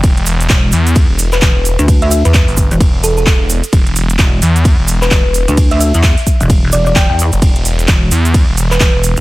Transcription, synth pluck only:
X:1
M:4/4
L:1/16
Q:"Swing 16ths" 1/4=130
K:Em
V:1 name="Synth pluck"
z8 z3 B4 z | z e e B z6 A A z4 | z8 z3 B4 z | z e e z6 z d d g g z2 |
z8 z3 B4 z |]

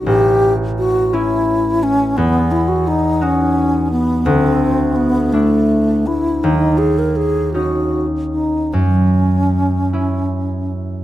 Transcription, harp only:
X:1
M:6/8
L:1/8
Q:3/8=55
K:Ador
V:1 name="Harp"
[A,,,^C]3 [CE]3 | [K:D#phr] E,,3 [DF]3 | =D,,3 [=DE]3 | D,,3 [CD]3 |
F,,3 [CE]3 |]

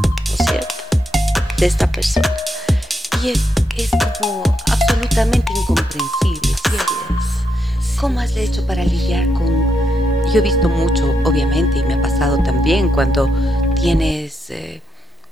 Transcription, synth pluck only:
X:1
M:4/4
L:1/16
Q:"Swing 16ths" 1/4=136
K:Bbm
V:1 name="Synth pluck"
c' z2 f e z4 z f z4 z | z3 e e6 z6 | z3 f e z a z4 f z4 | z b z4 c' c' z6 c'2 |
z16 | z16 | z16 | z16 |]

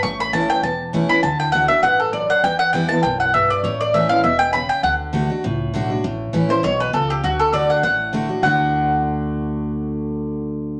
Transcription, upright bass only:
X:1
M:4/4
L:1/8
Q:"Swing" 1/4=200
K:D
V:1 name="Upright bass" clef=bass
A,,,4 E,,,4 | D,,4 A,,,4 | E,,4 B,,,4 | A,,,4 E,,,4 |
D,,4 C,,2 B,,,2 | A,,,2 A,,,2 B,,,2 C,,2 | D,,4 A,,,4 | D,,8- |
D,,8 |]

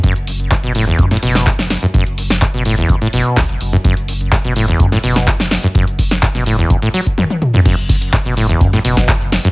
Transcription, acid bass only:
X:1
M:4/4
L:1/16
Q:1/4=126
K:F#m
V:1 name="Acid bass" clef=bass
F,, z3 G,, B,, A,, E,, F,, A,, B,,2 G,, z2 F,, | F,, z3 G,, B,, A,, E,, F,, A,, B,,2 G,, z2 F,, | F,, z3 G,, B,, A,, E,, F,, A,, B,,2 G,, z2 F,, | F,, z3 G,, B,, A,, E,, F,, A,, F, z F,, z2 F,, |
F,, z3 G,, B,, A,, E,, F,, A,, B,,2 G,, z2 F,, |]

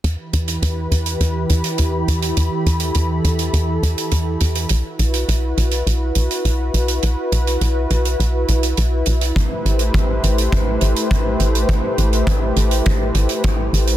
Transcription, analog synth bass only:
X:1
M:4/4
L:1/8
Q:1/4=103
K:Em
V:1 name="Analog synth bass" clef=bass
E,, E,, E,, E,, E,, E,, E,, E,, | E,, E,, E,, E,, E,, E,, E,, E,, | B,,, B,,, B,,, B,,, B,,, B,,, B,,, B,,, | B,,, B,,, B,,, B,,, B,,, B,,, B,,, B,,, |
A,,, A,,, A,,, A,,, A,,, A,,, A,,, A,,, | A,,, A,,, A,,, A,,, A,,, A,,, A,,, A,,, |]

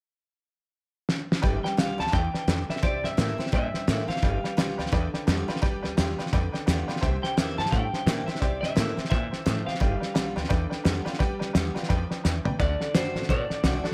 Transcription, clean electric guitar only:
X:1
M:4/4
L:1/8
Q:"Swing" 1/4=172
K:Gmix
V:1 name="Clean electric guitar"
z8 | z g f a g3 e | d e3 e3 f- | f6- f z |
z8 | z g e a g3 e | d e3 e3 f- | f6- f z |
z8 | d2 c2 d4 |]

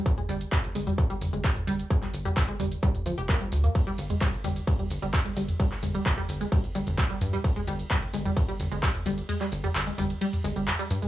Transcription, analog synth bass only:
X:1
M:4/4
L:1/16
Q:1/4=130
K:Gphr
V:1 name="Analog synth bass" clef=bass
z2 G,,, z F,,, z G,,, z3 G,,, G,,, z2 G,,, z | z2 G,,, z G,,, z G,,, z3 G,,, F,,, z2 D,, z | z2 G,,, z F,,, z G,,, z3 G,,, G,,, z2 G,,, z | z2 G,,, z G,,, z G,,, z3 G,,, G,,, z2 G,, z |
z2 G,,, z F,,, z G,,, z3 G,,, G,,, z2 G,,, z | z2 G,,, z G,,, z G,,, z3 G,,, G,,, z2 G,, z |]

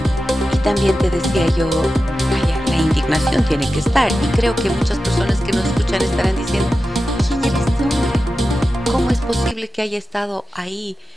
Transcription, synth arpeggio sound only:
X:1
M:4/4
L:1/16
Q:1/4=126
K:Bbmix
V:1 name="Synth arpeggio sound"
z G c G C E z G c G C E z G c G | C E z G c G C E z G E g g C z G | B F B, D z F B F B, D z F B F B, D | z F B F B, D z F B F B, D z F B F |
B, D z F B F B, D z F B F B, D z F |]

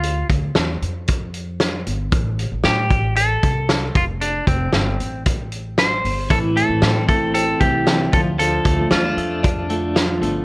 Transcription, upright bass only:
X:1
M:4/4
L:1/16
Q:1/4=115
K:Ddor
V:1 name="Upright bass" clef=bass
D,,2 D,,2 E,,2 F,,8 G,,,2 | A,,,3 A,,, A,,2 A,,,4 C,,4 F,,,2- | F,,,2 F,,,2 G,,,2 A,,,8 G,,,2 | A,,,3 A,,, A,,2 A,,,4 C,,4 D,,2- |
D,,2 D,,2 E,,2 F,,8 G,,,2 |]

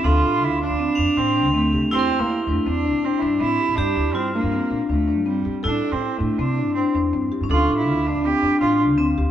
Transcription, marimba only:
X:1
M:5/4
L:1/8
Q:1/4=161
K:Dm
V:1 name="Marimba"
A F F D C D D D C G | G E E D C D D D C G | G E E D C D D D C G | A E E D C D D D C G |
A F F D C D D D C G |]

